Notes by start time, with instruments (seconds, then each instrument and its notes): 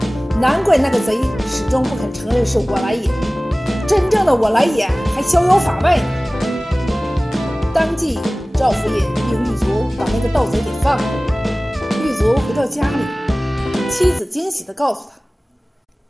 Already playing: upright bass B1, reed electric piano D3, tonewheel organ D3 C4 F4
0.01 clean electric guitar F3 C4 D4 A4, snare, clap, closed hi-hat, tambourine
0.15 reed electric piano D4 F4 A4 C5
0.29 upright bass A1, reed electric piano A2 E4 G4 A4 C5, tonewheel organ G3 C4 A4, trumpet E4, kick, closed hi-hat, tambourine
0.46 snare, closed hi-hat, tambourine
0.76 upright bass E2, trumpet A4, closed hi-hat, tambourine
0.83 reed electric piano E4 G4 A4 B4
0.93 clean electric guitar G3 C4 E4 A4, snare, clap, closed hi-hat, tambourine
1.08 trumpet C5, muted upright bass stroke
1.21 upright bass B1, reed electric piano E4 G4 A4 D5, kick, closed hi-hat, tambourine
1.30 clean electric guitar G3 C4 E4 A4
1.38 upright bass A1, reed electric piano A2, tonewheel organ F3 D4, trumpet A4, snare, closed hi-hat, tambourine
1.52 reed electric piano D4 F4 A4 C5
1.68 upright bass C2, kick, closed hi-hat, tambourine
1.84 clean electric guitar F3 C4 D4 A4, snare, clap, closed hi-hat, tambourine
1.99 reed electric piano D4 F4 A4 C5
2.14 upright bass A1, closed hi-hat
2.30 upright bass C2, reed electric piano C3 C4 E4 G4 B4, tonewheel organ E3 C4 B4, kick, snare, closed hi-hat
2.59 upright bass G1, closed hi-hat, tambourine
2.68 reed electric piano C4 E4 G4 B4, closed hi-hat
2.76 clean electric guitar B3 E4 G4 B4, snare, clap, closed hi-hat, tambourine
2.91 muted upright bass stroke
3.05 upright bass B1, reed electric piano C4 E4 G4 B4, trumpet C5, kick, closed hi-hat, tambourine
3.14 clean electric guitar B3 E4 G4 B4, closed hi-hat
3.22 upright bass D2, tonewheel organ D3 F4, reed electric piano D3, snare, closed hi-hat, tambourine
3.36 reed electric piano D4 F4 A4 C5
3.51 upright bass B1, trumpet E5, kick, closed hi-hat, tambourine
3.67 clean electric guitar A3 C4 F4 A4, snare, clap, closed hi-hat, tambourine
3.82 reed electric piano D4 F4 A4 D5, trumpet D5
3.96 upright bass A1, reed electric piano A2 E4 G4 A4 C5, tonewheel organ G3 C4 A4, kick, closed hi-hat, tambourine
4.10 trumpet B4, closed hi-hat, tambourine
4.14 trumpet C5, snare
4.43 upright bass E2, closed hi-hat, tambourine
4.52 reed electric piano E4 G4 A4 C5
4.58 clean electric guitar G3 C4 E4 A4, snare, clap, closed hi-hat, tambourine
4.74 muted upright bass stroke
4.89 upright bass B1, reed electric piano E4 G4 A4 C5, trumpet C5, kick, closed hi-hat, tambourine
4.96 clean electric guitar G3 C4 E4 A4, closed hi-hat
5.05 upright bass A1, reed electric piano A2, tonewheel organ F3 D4, kick, snare, closed hi-hat, tambourine
5.20 reed electric piano D4 F4 A4 C5, snare
5.34 upright bass C2, trumpet D5, kick, closed hi-hat, tambourine
5.50 clean electric guitar F3 C4 D4 A4, trumpet E5, snare, clap, tambourine
5.65 reed electric piano D4 F4 A4 C5, mid tom
5.79 upright bass B1, trumpet F5, floor tom, tambourine
5.94 upright bass C2, reed electric piano C3 C4 E4 G4 B4, tonewheel organ E3 C4 B4, violin section A4 A5, trumpet E5, kick, snare, crash
6.25 upright bass G1, closed hi-hat, tambourine
6.29 reed electric piano C4, trumpet D5
6.33 reed electric piano E4 G4 B4, violin section G4 G5
6.41 clean electric guitar B3 E4 G4 B4, violin section E4 E5, trumpet E5, snare, clap, closed hi-hat, tambourine
6.57 muted upright bass stroke
6.70 upright bass B1, reed electric piano C4 E4 G4 B4, trumpet B4, kick, closed hi-hat, tambourine
6.79 clean electric guitar B3 E4 G4 B4, closed hi-hat
6.87 upright bass D2, reed electric piano D3, tonewheel organ D3 C4 F4, violin section F4 F5, trumpet C5, snare, closed hi-hat, tambourine
7.02 reed electric piano D4 F4 A4 C5, snare
7.17 upright bass B1, trumpet A4, kick, closed hi-hat, tambourine
7.32 clean electric guitar F3 C4 D4 A4, violin section E4 E5, trumpet G4, snare, clap, closed hi-hat, tambourine
7.47 reed electric piano D4 F4 A4 B4
7.62 upright bass A1, reed electric piano A2 E4 G4 A4 C5, tonewheel organ G3 A4, kick, closed hi-hat, tambourine
7.78 snare, closed hi-hat, tambourine
8.07 upright bass E2, closed hi-hat, tambourine
8.16 reed electric piano E4 G4 A4 C5, closed hi-hat
8.24 clean electric guitar G3 C4 E4 A4, snare, clap, closed hi-hat, tambourine
8.39 muted upright bass stroke
8.54 upright bass B1, reed electric piano E4 G4 A4 D5, kick, closed hi-hat, tambourine
8.62 clean electric guitar G3 C4 E4 A4, closed hi-hat
8.70 upright bass A1, reed electric piano A2, tonewheel organ D3 A3 F4, trumpet E5, snare, closed hi-hat, tambourine
8.85 reed electric piano D4 F4 A4 C5, trumpet D5, snare
8.99 upright bass C2, kick, closed hi-hat, tambourine
9.03 trumpet C5
9.16 clean electric guitar F3 C4 D4 A4, trumpet C5, snare, clap, closed hi-hat, tambourine
9.30 reed electric piano D4 F4 A4 C5, trumpet A4
9.45 upright bass B1, closed hi-hat, tambourine
9.49 trumpet G4
9.61 upright bass C2, reed electric piano C3 C4 E4 G4 B4, tonewheel organ C3 B3 E4, violin section A4 A5, kick, snare, closed hi-hat, tambourine
9.90 upright bass G1, closed hi-hat, tambourine
9.98 reed electric piano C4 E4 G4 B4, violin section G4 G5, closed hi-hat
10.06 upright bass G1, clean electric guitar G3 C4 E4 B4, violin section E4 E5, snare, clap, closed hi-hat, tambourine
10.35 upright bass C3, reed electric piano C4 E4 G4 B4, kick, closed hi-hat, tambourine
10.44 clean electric guitar G3 C4 E4 B4, closed hi-hat
10.52 upright bass D2, reed electric piano D3, tonewheel organ D3 C4 F4, violin section F4 F5, snare, closed hi-hat, tambourine
10.66 reed electric piano D4 F4 A4 C5, snare
10.82 upright bass C2, trumpet C5, kick, closed hi-hat, tambourine
10.98 clean electric guitar A3 C4 F4 A4, violin section E4 E5, snare, clap, closed hi-hat, tambourine
11.12 reed electric piano D4 F4 A4 B4
11.28 upright bass A1, reed electric piano A2 E4 G4 A4 C5, tonewheel organ G3 C4 A4, trumpet E5, kick, closed hi-hat, tambourine
11.44 snare, closed hi-hat
11.73 upright bass E2, trumpet D5, closed hi-hat, tambourine
11.81 reed electric piano E4 G4 A4 B4, closed hi-hat
11.91 clean electric guitar G3 C4 E4 A4, snare, clap, closed hi-hat, tambourine
12.05 muted upright bass stroke
12.20 upright bass B1, reed electric piano E4 G4 A4 D5, kick, closed hi-hat, tambourine
12.29 clean electric guitar G3 C4 E4 A4
12.36 upright bass A1, clean electric guitar F3 C4 D4 A4, tonewheel organ F3 D4, trumpet C5, kick, snare, crash
12.81 upright bass A1, clean electric guitar F3 C4 D4 A4, reed electric piano D4 F4 A4 C5, trumpet A4, kick, snare, crash
13.28 upright bass C2, reed electric piano C3 C4 E4 G4 C5 E5, trumpet G4, kick, snare, crash
13.42 ride
13.57 upright bass E2, violin section G4 G5, ride, tambourine
13.66 reed electric piano C4 E4 G4 C5 G5
13.74 clean electric guitar G3 C4 E4 G4, trumpet B4, snare, clap, ride, tambourine
13.89 muted upright bass stroke
14.03 upright bass E2, reed electric piano C4 E4 G4 C5 G5, kick, ride, tambourine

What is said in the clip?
难怪那个贼始终不肯承认是我来也，真正的我来也还逍遥法外呢。当即，赵府尹命狱卒把那个盗贼给放了。狱卒回到家里，妻子惊喜的告诉他